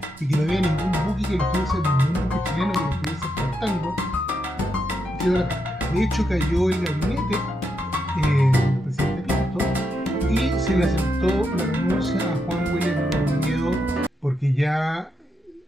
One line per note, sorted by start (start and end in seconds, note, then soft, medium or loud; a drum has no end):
0.02 high bongo medium
0.02 high conga soft
0.02 high timbale medium
0.02 claves medium
0.02 maracas medium
0.17 high conga soft
0.17 maracas medium
0.32 high bongo medium
0.32 high conga loud
0.32 high timbale medium
0.32 low timbale medium
0.32 maracas medium
0.48 0.91 G#1 medium
0.48 0.91 F3 medium
0.48 0.92 A#3 medium
0.48 0.92 D#4 medium
0.48 0.63 G4 medium
0.48 0.63 G5 medium
0.48 high conga soft
0.48 high timbale medium
0.48 maracas soft
0.63 0.79 F4 medium
0.63 0.79 A#4 medium
0.63 0.79 C#5 medium
0.63 0.77 F5 medium
0.63 high bongo medium
0.63 high conga soft
0.63 low conga medium
0.63 high timbale loud
0.63 claves medium
0.63 maracas medium
0.78 0.93 G#4 medium
0.78 0.93 D#5 medium
0.78 0.92 F5 medium
0.78 0.93 G#5 medium
0.78 high conga soft
0.78 low conga medium
0.78 high timbale medium
0.78 maracas medium
0.93 1.65 C2 medium
0.93 1.09 A#4 medium
0.93 1.09 D#5 medium
0.93 1.09 F5 medium
0.93 1.08 A#5 medium
0.93 high bongo medium
0.93 low bongo medium
0.93 high conga soft
0.93 high timbale loud
0.93 low timbale medium
0.93 claves medium
0.93 maracas medium
1.08 maracas soft
1.23 1.82 F#3 medium
1.23 1.82 A#3 soft
1.23 1.82 D#4 medium
1.23 high bongo medium
1.23 high conga soft
1.23 high timbale medium
1.23 maracas medium
1.39 1.55 C5 medium
1.39 1.53 D#5 medium
1.39 1.54 F#5 medium
1.39 1.54 C6 loud
1.39 high conga soft
1.54 1.70 A#4 medium
1.54 1.69 D#5 medium
1.54 1.70 F#5 medium
1.54 1.69 A#5 medium
1.54 high bongo medium
1.54 high conga loud
1.54 high timbale medium
1.54 low timbale medium
1.54 claves medium
1.54 maracas medium
1.70 2.13 F2 medium
1.70 1.85 C#5 medium
1.70 1.85 C#6 loud
1.70 high bongo soft
1.70 high conga soft
1.70 maracas soft
1.84 2.28 F#3 medium
1.84 2.29 A3 medium
1.84 2.29 D#4 medium
1.84 2.00 D#5 medium
1.84 2.00 A5 medium
1.84 2.00 C6 medium
1.84 2.00 D#6 loud
1.84 high bongo medium
1.84 high conga soft
1.84 high timbale medium
1.84 maracas medium
2.00 high bongo soft
2.00 high conga soft
2.00 high timbale medium
2.00 claves medium
2.00 maracas medium
2.15 2.87 A#1 medium
2.15 high bongo medium
2.15 low bongo medium
2.15 high conga medium
2.15 low timbale medium
2.15 maracas medium
2.31 2.46 C5 medium
2.31 2.46 F#5 medium
2.31 2.46 A5 medium
2.31 2.46 C6 loud
2.31 high bongo soft
2.31 high conga medium
2.31 maracas soft
2.45 2.66 G#3 medium
2.45 2.66 C4 soft
2.45 2.66 C#4 medium
2.45 2.66 D#4 medium
2.45 2.61 A#4 medium
2.45 2.61 D#5 medium
2.45 2.61 F5 medium
2.45 2.59 A#5 medium
2.45 high bongo medium
2.45 high conga soft
2.45 high timbale loud
2.45 claves medium
2.45 maracas medium
2.60 2.75 C#5 medium
2.60 2.75 G#5 medium
2.60 2.75 A#5 medium
2.60 2.74 C#6 loud
2.60 high conga soft
2.76 2.85 C#5 medium
2.76 2.86 G#5 medium
2.76 2.85 A#5 medium
2.76 2.85 C#6 loud
2.76 high bongo medium
2.76 high conga loud
2.76 high timbale medium
2.76 low timbale medium
2.76 maracas medium
2.91 3.34 F2 loud
2.91 high conga soft
2.91 high timbale medium
2.91 maracas soft
3.06 high bongo medium
3.06 high conga soft
3.06 low conga medium
3.06 high timbale loud
3.06 claves medium
3.06 maracas medium
3.22 3.37 C6 loud
3.22 high conga soft
3.22 low conga medium
3.22 high timbale medium
3.22 maracas medium
3.37 4.08 A1 medium
3.37 3.52 A#5 medium
3.37 high bongo medium
3.37 low bongo medium
3.37 high conga soft
3.37 high timbale loud
3.37 low timbale medium
3.37 claves medium
3.37 maracas medium
3.53 3.67 G#5 loud
3.53 maracas soft
3.67 3.88 G3 medium
3.67 3.88 C4 medium
3.67 3.88 D#4 medium
3.67 3.83 A5 medium
3.67 high bongo medium
3.67 high conga soft
3.67 high timbale medium
3.67 maracas medium
3.83 3.98 A#5 loud
3.83 high conga soft
3.98 4.13 C6 loud
3.98 high bongo medium
3.98 high conga loud
3.98 high timbale loud
3.98 low timbale medium
3.98 claves medium
3.98 maracas medium
4.13 4.55 D2 medium
4.13 4.28 D#6 loud
4.13 high bongo soft
4.13 high conga soft
4.13 maracas soft
4.28 4.86 F#3 medium
4.28 4.86 C4 soft
4.28 4.87 D#4 medium
4.28 4.43 D6 loud
4.28 high bongo medium
4.28 high conga soft
4.28 high timbale medium
4.28 maracas medium
4.44 4.59 F#5 medium
4.44 high bongo soft
4.44 high conga soft
4.44 high timbale loud
4.44 claves medium
4.44 maracas medium
4.57 5.29 G1 medium
4.57 4.74 A5 medium
4.57 high bongo medium
4.57 low bongo medium
4.57 high conga loud
4.57 low timbale medium
4.57 maracas medium
4.74 4.89 C6 loud
4.74 high bongo soft
4.74 high conga medium
4.74 maracas soft
4.89 5.32 F3 medium
4.89 5.32 A3 medium
4.89 5.33 A#3 soft
4.89 5.33 C4 medium
4.89 5.05 A#5 medium
4.89 high bongo medium
4.89 high conga soft
4.89 high timbale medium
4.89 claves medium
4.89 maracas medium
5.04 5.20 G5 loud
5.04 high conga soft
5.20 5.35 A5 medium
5.20 high bongo medium
5.20 high conga loud
5.20 high timbale medium
5.20 low timbale medium
5.20 maracas medium
5.34 5.77 A#1 medium
5.34 5.48 F3 soft
5.34 5.48 A3 soft
5.34 5.48 A#3 soft
5.34 5.48 C4 medium
5.34 5.49 F5 medium
5.34 high conga soft
5.34 high timbale medium
5.34 maracas soft
5.50 5.65 E5 medium
5.50 high bongo medium
5.50 high conga soft
5.50 low conga medium
5.50 high timbale medium
5.50 claves medium
5.50 maracas medium
5.65 5.80 F5 medium
5.65 high conga soft
5.65 high timbale medium
5.80 6.51 C2 medium
5.80 5.95 G5 medium
5.80 high bongo medium
5.80 low bongo medium
5.80 high conga soft
5.80 high timbale loud
5.80 low timbale medium
5.80 claves medium
5.80 maracas medium
5.96 6.10 A5 loud
5.96 high conga medium
5.96 maracas soft
6.10 6.54 D#3 medium
6.10 6.54 A#3 medium
6.10 6.55 D4 medium
6.10 6.54 A#5 medium
6.10 high bongo medium
6.10 high conga soft
6.10 high timbale medium
6.10 maracas medium
6.27 high conga soft
6.41 high bongo medium
6.41 high conga loud
6.41 high timbale loud
6.41 low timbale medium
6.41 claves medium
6.41 maracas medium
6.56 6.99 F2 medium
6.56 high bongo soft
6.56 high conga soft
6.56 maracas soft
6.70 7.29 G3 medium
6.70 7.29 A3 medium
6.70 7.30 D#4 medium
6.70 high bongo medium
6.70 high conga soft
6.70 high timbale medium
6.70 maracas medium
6.86 high bongo soft
6.86 high conga soft
6.86 high timbale loud
6.86 claves medium
6.86 maracas medium
7.02 7.73 A#1 loud
7.02 high bongo medium
7.02 low bongo medium
7.02 high conga medium
7.02 low timbale medium
7.02 maracas medium
7.17 7.32 B5 loud
7.17 high bongo soft
7.17 high conga medium
7.17 maracas soft
7.32 8.50 C4 soft
7.32 8.50 C#4 medium
7.32 8.51 D#4 medium
7.32 8.50 G#4 medium
7.32 7.48 C6 loud
7.32 high bongo medium
7.32 high conga soft
7.32 high timbale medium
7.32 claves medium
7.32 maracas medium
7.47 7.63 F5 medium
7.47 high conga soft
7.62 7.78 G#5 medium
7.62 high bongo medium
7.62 high conga loud
7.62 high timbale medium
7.62 low timbale medium
7.62 maracas medium
7.78 8.20 F2 medium
7.78 7.93 C6 medium
7.78 high conga soft
7.78 high timbale medium
7.78 maracas soft
7.93 8.08 C#6 loud
7.93 high bongo medium
7.93 high conga soft
7.93 low conga medium
7.93 high timbale loud
7.93 claves medium
7.93 maracas medium
8.08 8.23 A#5 loud
8.08 high conga soft
8.08 low conga medium
8.08 high timbale medium
8.23 8.52 G2 medium
8.23 8.38 C6 medium
8.23 high bongo medium
8.23 low bongo medium
8.23 high conga soft
8.23 high timbale loud
8.23 low timbale medium
8.23 claves medium
8.23 maracas medium
8.38 8.53 A#5 loud
8.38 maracas soft
8.53 8.65 G1 loud
8.53 8.63 D4 loud
8.53 8.63 F4 loud
8.53 8.63 G4 medium
8.53 low bongo loud
8.53 high conga loud
8.53 high timbale loud
8.53 claves loud
8.53 maracas loud
8.98 9.11 G1 loud
8.98 9.09 D4 loud
8.98 9.09 F4 medium
8.98 9.08 G4 loud
8.98 low bongo loud
8.98 high conga medium
8.98 high timbale loud
8.98 claves loud
8.98 maracas loud
9.28 9.41 C2 loud
9.28 9.39 C4 loud
9.28 9.39 E4 loud
9.28 9.39 G4 loud
9.28 low bongo loud
9.28 high conga loud
9.28 high timbale loud
9.28 claves loud
9.28 maracas loud
9.59 9.72 C2 medium
9.59 9.70 C4 loud
9.59 9.70 E4 loud
9.59 9.70 G4 loud
9.59 low bongo medium
9.59 high conga loud
9.59 high timbale loud
9.59 claves loud
9.59 maracas loud
9.75 10.02 A3 medium
9.75 10.02 C4 medium
9.75 10.02 E4 medium
9.75 10.02 G4 loud
9.75 high bongo medium
9.75 high conga soft
9.75 high timbale medium
9.75 claves medium
9.75 maracas medium
9.91 10.08 C4 medium
9.91 10.06 C5 medium
9.91 high bongo soft
9.91 high conga soft
9.91 maracas soft
10.06 10.21 E4 medium
10.06 10.21 E5 medium
10.06 high bongo medium
10.06 high conga loud
10.06 high timbale medium
10.06 low timbale medium
10.06 maracas soft
10.14 10.41 A3 medium
10.14 10.41 C4 medium
10.14 10.41 E4 medium
10.14 10.41 A4 medium
10.21 10.64 C2 medium
10.21 10.29 F4 medium
10.21 10.29 F5 medium
10.21 high bongo soft
10.21 high conga medium
10.21 maracas medium
10.36 10.67 E4 medium
10.36 10.66 E5 medium
10.36 high bongo medium
10.36 high conga soft
10.36 high timbale loud
10.36 claves medium
10.36 maracas medium
10.51 10.73 A3 medium
10.51 10.73 C4 medium
10.51 10.74 E4 medium
10.51 10.74 G4 medium
10.51 high conga soft
10.51 maracas soft
10.67 11.38 C2 medium
10.67 10.82 E4 medium
10.67 10.83 E5 medium
10.67 high bongo soft
10.67 low bongo medium
10.67 high conga medium
10.67 high timbale medium
10.67 low timbale medium
10.67 claves medium
10.67 maracas soft
10.82 10.98 A3 medium
10.82 10.98 C4 medium
10.82 10.91 D4 medium
10.82 10.98 E4 medium
10.82 10.98 G4 medium
10.82 10.89 D5 medium
10.82 high conga medium
10.82 maracas medium
10.98 11.41 C4 medium
10.98 11.41 C5 medium
10.98 high bongo medium
10.98 high conga soft
10.98 high timbale medium
10.98 maracas medium
11.13 high bongo soft
11.13 high conga soft
11.13 maracas soft
11.21 11.42 G3 medium
11.21 11.42 A#3 medium
11.21 11.43 D4 medium
11.21 11.43 D#4 medium
11.28 high bongo medium
11.28 high conga loud
11.28 high timbale medium
11.28 low timbale medium
11.28 claves medium
11.28 maracas soft
11.43 11.72 F2 medium
11.43 11.60 A#3 medium
11.43 11.58 A#4 medium
11.43 high bongo soft
11.43 high conga soft
11.43 maracas medium
11.52 11.59 G3 medium
11.52 11.59 A#3 medium
11.52 11.59 D4 medium
11.52 11.60 D#4 medium
11.58 11.74 A3 medium
11.58 11.74 A4 medium
11.58 high bongo medium
11.58 high conga soft
11.58 high timbale medium
11.58 maracas medium
11.74 11.88 C2 medium
11.74 12.07 C4 medium
11.74 12.03 C5 medium
11.74 high conga soft
11.74 high timbale medium
11.74 claves medium
11.74 maracas soft
11.89 12.61 A#1 medium
11.89 12.11 G3 medium
11.89 12.11 A3 medium
11.89 12.12 C4 medium
11.89 12.12 D#4 medium
11.89 high bongo soft
11.89 low bongo medium
11.89 high conga medium
11.89 low timbale medium
11.89 maracas soft
12.04 12.33 E4 medium
12.04 12.33 E5 medium
12.04 high conga medium
12.04 maracas medium
12.20 12.47 F3 medium
12.20 12.47 A3 medium
12.20 12.47 C4 medium
12.20 12.47 D4 medium
12.20 high bongo medium
12.20 high conga soft
12.20 high timbale medium
12.20 claves medium
12.20 maracas medium
12.35 high bongo soft
12.35 high conga soft
12.35 maracas soft
12.51 12.80 F4 medium
12.51 12.80 F5 medium
12.51 high bongo medium
12.51 high conga loud
12.51 high timbale medium
12.51 low timbale medium
12.51 maracas soft
12.58 12.85 F3 medium
12.58 12.85 A3 medium
12.58 12.85 C4 medium
12.58 12.85 F4 medium
12.66 13.09 F2 medium
12.66 high bongo soft
12.66 high conga medium
12.66 maracas medium
12.81 13.29 D4 medium
12.81 13.25 D5 medium
12.81 high bongo medium
12.81 high conga soft
12.81 high timbale medium
12.81 claves medium
12.81 maracas medium
12.96 13.18 F3 medium
12.96 13.18 A3 medium
12.96 13.18 C4 medium
12.96 13.18 E4 medium
12.96 high conga soft
12.96 maracas soft
13.12 13.83 B1 medium
13.12 high bongo soft
13.12 low bongo medium
13.12 high conga medium
13.12 high timbale medium
13.12 low timbale medium
13.12 claves medium
13.12 maracas soft
13.26 13.42 F3 medium
13.26 13.42 A3 medium
13.26 13.42 C4 medium
13.26 13.34 C4 medium
13.26 13.42 E4 medium
13.26 13.36 C5 medium
13.26 high conga medium
13.26 maracas medium
13.42 14.07 B3 medium
13.42 14.07 B4 medium
13.42 high bongo medium
13.42 high conga soft
13.42 high timbale medium
13.42 maracas medium
13.57 high bongo soft
13.57 maracas soft
13.65 13.87 F#3 medium
13.65 13.87 A3 medium
13.65 13.87 C#4 medium
13.65 13.87 D4 medium
13.72 high bongo medium
13.72 high conga loud
13.72 high timbale medium
13.72 claves medium
13.72 maracas soft
13.88 14.07 E2 medium
13.88 high bongo soft
13.88 high conga soft
13.88 high timbale medium
13.88 maracas medium
13.96 14.04 F#3 loud
13.96 14.04 A3 medium
13.96 14.04 C#4 medium
13.96 14.04 D4 loud
14.03 low timbale loud
14.03 maracas medium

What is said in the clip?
y que no había ningún buque que lo estuviese, ningún buque chileno que lo estuviese escoltando, quedó la carretera. De hecho, cayó el gabinete eh, del presidente Pinto y se le aceptó la renuncia a Juan Williams Rebolledo porque ya